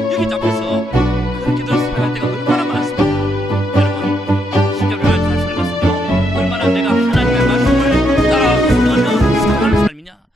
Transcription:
0.00 0.90 C#5 soft
0.17 0.25 A2 soft
0.17 0.25 E4 soft
0.17 0.26 E4 soft
0.42 0.51 A2 soft
0.42 0.67 E4 soft
0.42 0.66 A4 soft
0.68 0.77 A2 soft
0.68 0.76 C#4 soft
0.68 0.76 E4 soft
0.92 1.17 B1 soft
0.92 1.03 B2 soft
0.92 1.18 D4 soft
0.92 1.17 F#4 soft
0.92 5.00 B4 soft
1.45 1.54 B2 soft
1.45 1.53 D4 soft
1.45 1.54 D4 soft
1.71 1.79 B2 soft
1.71 1.95 D4 soft
1.71 1.95 F#4 soft
1.97 2.05 B2 soft
1.97 2.05 B3 soft
1.97 2.05 D4 soft
2.21 2.31 B2 soft
2.21 2.29 D4 soft
2.21 2.31 D4 soft
2.47 2.56 B2 medium
2.47 2.71 D4 soft
2.47 2.72 F#4 soft
2.73 2.81 B2 soft
2.73 2.81 B3 soft
2.73 2.82 D4 soft
2.98 3.22 G1 medium
2.98 3.07 G2 medium
2.98 3.23 D4 medium
2.98 3.23 G4 medium
3.50 3.58 G2 soft
3.50 3.58 D4 soft
3.50 3.59 D4 soft
3.76 3.84 G2 medium
3.76 4.00 D4 medium
3.76 4.00 G4 medium
4.02 4.10 G2 soft
4.02 4.10 B3 soft
4.02 4.10 D4 soft
4.28 4.36 G2 soft
4.28 4.36 D4 soft
4.28 4.37 D4 soft
4.53 4.62 G2 medium
4.53 4.77 D4 medium
4.53 4.77 G4 medium
4.78 4.87 G2 soft
4.78 4.88 B3 soft
4.78 4.86 D4 soft
5.03 5.28 F1 medium
5.03 5.13 F2 medium
5.03 5.28 D4 medium
5.03 5.29 A4 medium
5.03 6.07 D5 soft
5.56 5.65 F2 soft
5.56 5.64 D4 soft
5.56 5.65 F4 soft
5.82 5.91 F2 medium
5.82 6.07 D4 medium
5.82 6.07 A4 soft
6.08 6.33 F#1 soft
6.08 6.17 F#2 soft
6.08 6.17 C#4 soft
6.08 6.17 E4 soft
6.08 6.87 E5 soft
6.34 6.43 F#2 soft
6.34 6.44 C#4 soft
6.34 6.42 F#4 soft
6.60 6.70 F#2 soft
6.60 6.86 C#4 soft
6.60 6.85 A#4 soft
6.86 6.96 F#2 soft
6.86 7.00 A#3 soft
6.86 7.12 A#3 medium
6.86 6.97 C#4 soft
6.86 6.95 E4 soft
6.86 6.98 A#4 soft
6.86 7.15 A#4 medium
6.86 7.12 A#4 medium
6.86 7.12 A#4 soft
6.86 7.13 A#4 medium
7.13 7.24 B1 medium
7.13 7.22 B1 medium
7.13 7.88 B2 medium
7.13 7.65 B3 medium
7.13 7.68 B4 medium
7.13 7.65 B4 medium
7.13 concert bass drum medium
7.13 crash soft
7.13 tam-tam medium
7.39 7.50 B1 medium
7.39 7.48 B1 medium
7.39 snare medium
7.65 7.73 B1 medium
7.65 7.76 B1 medium
7.65 7.92 C#4 medium
7.65 7.91 C#5 medium
7.65 7.92 C#5 medium
7.65 7.90 C#5 medium
7.65 concert bass drum medium
7.65 snare medium
7.78 snare soft
7.91 7.99 B1 medium
7.91 8.02 B1 medium
7.91 8.05 D#4 medium
7.91 8.07 D#5 medium
7.91 8.04 D#5 medium
7.91 8.05 D#5 medium
7.91 8.04 D#5 medium
7.91 snare soft
8.03 8.18 C#4 medium
8.03 8.17 C#5 medium
8.03 8.16 C#5 medium
8.03 8.10 C#5 medium
8.03 8.17 C#5 medium
8.16 8.25 B1 medium
8.16 8.29 B1 medium
8.16 8.68 D#4 medium
8.16 8.69 D#4 loud
8.16 8.42 G#4 medium
8.16 8.67 D#5 medium
8.16 8.68 D#5 medium
8.16 8.70 D#5 medium
8.16 8.71 D#5 medium
8.16 8.68 D#5 medium
8.16 concert bass drum medium
8.16 snare medium
8.43 8.51 B1 medium
8.43 8.54 B1 medium
8.43 8.70 F#4 medium
8.43 snare medium
8.56 snare medium
8.67 8.76 B1 medium
8.67 8.80 B1 medium
8.67 8.94 B3 medium
8.67 8.95 B3 medium
8.67 9.20 D#4 medium
8.67 8.93 B4 medium
8.67 8.75 B4 medium
8.67 8.95 B4 medium
8.67 concert bass drum medium
8.67 snare medium
8.94 9.02 B1 medium
8.94 9.06 B1 medium
8.94 9.08 B3 medium
8.94 9.09 B3 medium
8.94 9.07 B4 medium
8.94 9.00 B4 medium
8.94 9.08 B4 medium
8.94 9.01 B4 medium
9.05 9.20 A3 medium
9.05 9.21 A3 medium
9.05 9.19 A4 medium
9.05 9.20 A4 medium
9.05 9.22 A4 medium
9.05 9.21 A4 medium
9.05 9.15 A4 medium
9.19 9.28 C#2 medium
9.19 9.31 C#2 medium
9.19 9.58 G#3 medium
9.19 9.59 G#3 medium
9.19 9.71 E4 medium
9.19 9.58 G#4 medium
9.19 9.59 G#4 medium
9.19 9.60 G#4 medium
9.19 concert bass drum medium
9.46 9.54 C#2 medium
9.46 9.58 C#2 medium
9.46 snare medium
9.58 9.73 A3 medium
9.58 9.72 A4 medium
9.58 9.74 A4 medium
9.58 9.65 A4 medium
9.58 9.74 A4 medium
9.58 9.72 A4 medium
9.71 9.80 C#2 medium
9.71 9.83 C#2 medium
9.71 9.88 G#3 medium
9.71 9.88 E4 medium
9.71 9.88 G#4 medium
9.71 concert bass drum medium

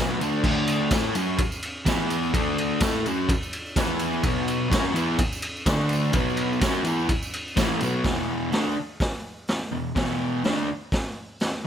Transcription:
0.00 0.20 B2 loud
0.00 0.20 F#3 loud
0.00 0.20 B3 loud
0.20 0.43 D3 medium
0.20 0.43 A3 loud
0.20 0.44 D4 loud
0.20 ride medium
0.20 tambourine medium
0.33 tambourine soft
0.44 0.91 D3 medium
0.44 0.91 A3 medium
0.44 0.91 D4 loud
0.44 kick loud
0.44 tambourine soft
0.44 crash loud
0.67 ride medium
0.67 tambourine medium
0.91 1.15 A3 medium
0.91 1.15 E4 medium
0.91 1.16 A4 medium
0.91 kick loud
0.91 snare loud
0.91 ride loud
0.91 tambourine loud
1.15 1.38 F#3 medium
1.15 1.39 C#4 loud
1.15 1.39 F#4 loud
1.15 ride medium
1.15 tambourine medium
1.38 muted distorted electric guitar stroke medium
1.38 kick loud
1.38 ride loud
1.38 tambourine soft
1.52 tambourine medium
1.62 ride medium
1.86 2.33 E3 medium
1.86 2.33 B3 loud
1.86 2.34 E4 loud
1.86 kick loud
1.86 snare loud
1.86 ride loud
1.86 tambourine loud
1.99 tambourine soft
2.10 ride medium
2.10 tambourine medium
2.23 tambourine soft
2.34 2.81 D3 medium
2.34 2.80 A3 loud
2.34 2.81 D4 loud
2.34 kick loud
2.34 ride loud
2.34 tambourine soft
2.58 ride medium
2.80 3.05 A3 medium
2.80 3.05 E4 medium
2.80 3.05 A4 medium
2.80 kick loud
2.80 snare loud
2.80 ride loud
2.80 tambourine loud
3.06 3.29 F#3 medium
3.06 3.29 C#4 loud
3.06 3.29 F#4 loud
3.06 ride medium
3.06 tambourine medium
3.29 muted distorted electric guitar stroke medium
3.29 kick loud
3.29 ride loud
3.29 tambourine soft
3.43 tambourine medium
3.53 ride medium
3.66 tambourine soft
3.76 4.23 E3 medium
3.76 4.23 B3 loud
3.76 4.24 E4 loud
3.76 kick loud
3.76 snare loud
3.76 ride loud
3.76 tambourine medium
3.99 ride medium
3.99 tambourine medium
4.13 tambourine soft
4.23 4.69 B2 medium
4.23 4.68 F#3 medium
4.23 4.71 B3 loud
4.23 kick loud
4.23 ride medium
4.23 tambourine soft
4.48 ride medium
4.48 tambourine medium
4.69 4.93 F#3 medium
4.69 4.93 C#4 medium
4.69 4.94 F#4 loud
4.69 kick loud
4.69 ride loud
4.69 tambourine medium
4.74 snare loud
4.93 5.18 E3 medium
4.93 5.18 B3 loud
4.93 5.18 E4 loud
4.93 ride medium
4.93 tambourine medium
5.18 muted distorted electric guitar stroke medium
5.18 kick loud
5.18 ride loud
5.18 tambourine soft
5.33 tambourine medium
5.42 ride medium
5.57 tambourine soft
5.66 6.13 D3 loud
5.66 6.13 A3 medium
5.66 6.13 D4 loud
5.66 kick loud
5.66 snare loud
5.66 ride loud
5.66 tambourine loud
5.81 tambourine soft
5.89 ride medium
5.89 tambourine medium
6.04 tambourine soft
6.13 6.60 B2 loud
6.13 6.60 F#3 loud
6.13 6.61 B3 loud
6.13 kick loud
6.13 ride loud
6.17 tambourine soft
6.29 tambourine soft
6.37 ride medium
6.53 tambourine soft
6.61 6.83 F#3 medium
6.61 6.84 C#4 loud
6.61 6.85 F#4 loud
6.61 kick loud
6.61 snare loud
6.61 ride medium
6.61 tambourine loud
6.75 tambourine soft
6.84 7.08 E3 loud
6.84 7.08 B3 loud
6.84 7.09 E4 loud
6.84 ride medium
6.84 tambourine medium
7.00 tambourine soft
7.09 muted distorted electric guitar stroke medium
7.09 kick loud
7.09 ride medium
7.23 tambourine medium
7.33 ride medium
7.33 tambourine soft
7.48 tambourine soft
7.56 7.80 A2 loud
7.56 7.80 E3 loud
7.56 7.81 A3 loud
7.56 kick loud
7.56 snare loud
7.56 ride loud
7.56 tambourine loud
7.71 tambourine soft
7.80 8.04 B2 medium
7.80 8.05 F#3 loud
7.80 8.05 B3 loud
7.80 ride medium
7.80 tambourine medium
8.04 8.52 E2 medium
8.04 8.51 B2 medium
8.04 8.52 E3 medium
8.04 kick loud
8.04 snare loud
8.04 open hi-hat medium
8.52 8.75 D3 medium
8.52 8.75 A3 loud
8.52 8.76 D4 medium
8.52 snare loud
8.52 open hi-hat medium
9.00 kick loud
9.00 snare loud
9.00 open hi-hat medium
9.48 snare loud
9.48 open hi-hat medium
9.72 9.91 E2 medium
9.72 9.91 B2 medium
9.95 10.43 E2 medium
9.95 10.43 B2 medium
9.95 10.43 E3 medium
9.95 kick loud
9.95 snare loud
9.95 open hi-hat medium
10.44 10.67 D3 medium
10.44 10.68 A3 medium
10.44 10.68 D4 medium
10.44 snare loud
10.44 open hi-hat soft
10.92 kick loud
10.92 snare loud
10.92 open hi-hat soft
11.40 snare loud
11.40 open hi-hat medium

